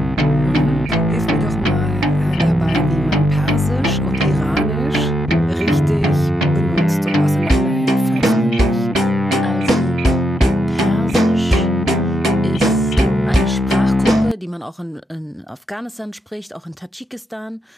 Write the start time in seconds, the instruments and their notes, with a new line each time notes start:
Already playing: fingered electric bass C2, overdriven electric guitar G2 D3
0.17 fingered electric bass B1, overdriven electric guitar G2 D3
0.55 overdriven electric guitar G2 D3
0.89 fingered electric bass A1, overdriven electric guitar G2
0.93 overdriven electric guitar E3
1.28 overdriven electric guitar G2 D3
1.62 fingered electric bass G1, overdriven electric guitar G2
1.67 overdriven electric guitar D3
2.03 overdriven electric guitar G2 D3
2.37 fingered electric bass B1, overdriven electric guitar G2 E3
2.75 overdriven electric guitar G2 D3
3.09 fingered electric bass G1, overdriven electric guitar G2 D3
3.48 overdriven electric guitar G2 D3
3.82 fingered electric bass C2, overdriven electric guitar G2 E3
4.21 overdriven electric guitar G2 D3
4.56 fingered electric bass D2, overdriven electric guitar G2 D3
4.94 overdriven electric guitar G2 D3
5.28 fingered electric bass E2, overdriven electric guitar G2 E3
5.68 overdriven electric guitar G2 D3
6.01 fingered electric bass F2, overdriven electric guitar G2 D3
6.41 overdriven electric guitar G2 D3
6.75 fingered electric bass G2, overdriven electric guitar G2 E3
7.14 overdriven electric guitar G2 D3
7.50 overdriven electric guitar C3 G3, fingered electric bass C3, kick, closed hi-hat
7.87 overdriven electric guitar C3 G3, closed hi-hat
8.22 fingered electric bass A#2, overdriven electric guitar C3 A3, snare, closed hi-hat
8.59 overdriven electric guitar C3 G3, kick, closed hi-hat
8.95 fingered electric bass G2, overdriven electric guitar C3 G3, closed hi-hat
9.31 overdriven electric guitar C3 G3, closed hi-hat
9.68 fingered electric bass F2, overdriven electric guitar C3 A3, snare, closed hi-hat
10.05 overdriven electric guitar C3 G3, kick, snare, closed hi-hat
10.40 fingered electric bass E2, overdriven electric guitar C3 G3, kick, closed hi-hat
10.78 overdriven electric guitar C3 G3, closed hi-hat
11.13 fingered electric bass F2, overdriven electric guitar C3 A3, snare, closed hi-hat
11.51 overdriven electric guitar C3 G3, kick, closed hi-hat
11.86 fingered electric bass E2, overdriven electric guitar C3 G3, closed hi-hat
12.24 overdriven electric guitar C3 G3, closed hi-hat
12.60 fingered electric bass D2, overdriven electric guitar C3 A3, snare, closed hi-hat
12.97 overdriven electric guitar C3 G3, kick, closed hi-hat
13.33 fingered electric bass C2, overdriven electric guitar C3 G3, kick, closed hi-hat
13.70 overdriven electric guitar C3 G3, closed hi-hat
14.05 fingered electric bass G1, overdriven electric guitar C3 A3, snare, closed hi-hat